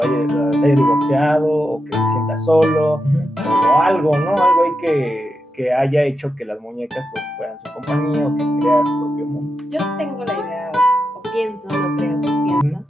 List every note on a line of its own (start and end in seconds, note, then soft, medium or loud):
0.00 2.89 D3 medium
0.00 0.99 G3 soft
0.00 0.41 G4 medium
0.00 0.76 A4 medium
0.00 1.09 B4 medium
0.00 1.87 D5 medium
0.00 1.50 E5 medium
0.29 2.19 A3 medium
0.53 2.43 D4 medium
0.76 2.67 E4 soft
1.01 1.91 A4 medium
1.92 4.86 A2 medium
1.92 3.55 A4 medium
2.62 3.62 D5 loud
3.37 3.61 G3 soft
3.37 6.73 A3 soft
3.37 5.09 E5 medium
3.43 6.53 B3 soft
3.43 6.24 D4 soft
3.47 6.07 E4 soft
3.47 4.87 G4 medium
3.55 4.86 A4 medium
3.62 4.37 B4 medium
3.62 4.12 D5 medium
4.13 5.97 D5 medium
4.37 6.41 B4 medium
4.87 5.09 G4 medium
5.09 7.06 A4 medium
6.91 8.36 A5 medium
7.16 8.71 G5 medium
7.65 7.83 E5 medium
7.83 9.55 E5 soft
7.87 10.74 D3 medium
7.87 9.74 D5 medium
8.14 10.04 A3 soft
8.39 10.29 D4 soft
8.61 10.51 E4 soft
8.86 10.26 A4 soft
9.79 12.61 G3 medium
9.79 12.14 G4 medium
10.27 11.24 A4 medium
10.74 12.61 B4 medium
11.25 12.26 A4 medium
11.70 12.61 D3 medium
11.70 12.61 D5 loud
11.98 12.61 A3 soft
12.23 12.61 D4 soft
12.23 12.61 A4 medium
12.48 12.61 E4 soft